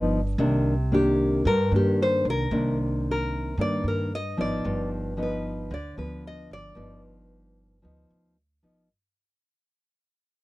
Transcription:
Already playing: G1 G2 F3 B3 D#4
0.38 C2 C3 D#3 A#3 D4
0.92 D#3 A#3 D4 G4
1.45 G2 A#4
1.72 G2 D#3 A#3 D4
1.76 G4
2.02 C5
2.25 C2
2.30 A#4
2.51 C2 C3 D#3 A#3 D4
3.11 A#4
3.58 G2 D#3 A#3 D4 D5
3.84 G2
3.88 A#4
4.15 D#5
4.37 G#1 F3 B3 D#4 D5
4.65 G1 G2
5.17 F3 B3 D#4
5.23 B4
5.71 D2 D3 D5
5.97 D2 F3 B3 B4
6.27 D#5
6.51 G1 D5
6.75 G1 G2 F3 B3 D#4
7.82 D2 F3 B3 D#4
8.11 D2
8.63 G1 F3 B3 D#4

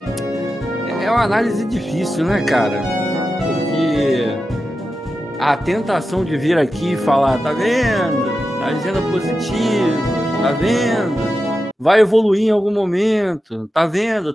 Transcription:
0.06 C#2 C#3 C#5, concert bass drum, snare, crash
0.33 F3 G#3 F4, snare
0.48 snare
0.61 G#1 A#2 A#4, concert bass drum, snare
0.89 F3 G#3 F4, snare
1.03 snare
1.17 C#2 G#2 G#4, concert bass drum, snare
1.31 snare
1.44 F3 G#3 F4, snare
1.72 G#1, concert bass drum, snare
1.86 snare
2.00 F3 G#3 F4, snare
2.28 C#2 G#3 G#5, concert bass drum, snare, crash
2.55 E3 G#3 C#4 E4, snare
2.70 snare
2.83 G#1 F#3 F#5, concert bass drum, snare
3.11 E3 G#3 C#4 E4, snare
3.25 snare
3.39 C#2 E3 E5, concert bass drum, snare
3.53 snare
3.67 E3 A#3 C#4 E4, snare
3.94 C#2 C#3 C#5, concert bass drum, snare
4.08 snare
4.22 E3 A#3 C#4 E4, snare
4.36 B2 B4
4.50 D#2 A#2 A#4, concert bass drum, snare, crash
4.77 D#3 G3 A#3 D#4, snare
4.91 snare
5.05 A#1 D#3, concert bass drum, snare
5.33 G3 A#3 D#4, snare
5.47 snare
5.61 D#2 G3, concert bass drum, snare
5.90 G3 A#3 D#4
6.17 A#1 A#3, concert bass drum, snare
6.45 G3 A#3 D#4
6.72 G#2 G#4 G#5, concert bass drum, crash
6.99 D#3 G#3 B3 D#4, snare
7.27 D#2 B3 B4 B5, concert bass drum, snare
7.55 D#3 G#3 B3 D#4, snare
7.69 snare
7.82 G#2 C#4 C#5 C#6, concert bass drum, snare
8.10 D#3 G#3 B3 D#4, snare
8.24 B4 B5, snare
8.38 D#2, concert bass drum, snare
8.66 D#3 G#3 B3 D#4
8.80 A#4 A#5
8.94 E2 B3 G#4 G#5, concert bass drum, crash
9.22 G#3 A#3 B3 E4, snare
9.49 B1 G#3 E4 E5, concert bass drum, snare
9.77 G#3 B3 E4, snare
9.91 snare
10.05 E2 B3, concert bass drum, snare
10.32 G#3 B3 D#4 E4, snare
10.47 snare
10.60 B1 C#4, concert bass drum, snare
10.88 G#3 B3 E4
11.15 C#2 C#4 E4 E5, concert bass drum, crash
11.44 G#3 C#4 E4, snare

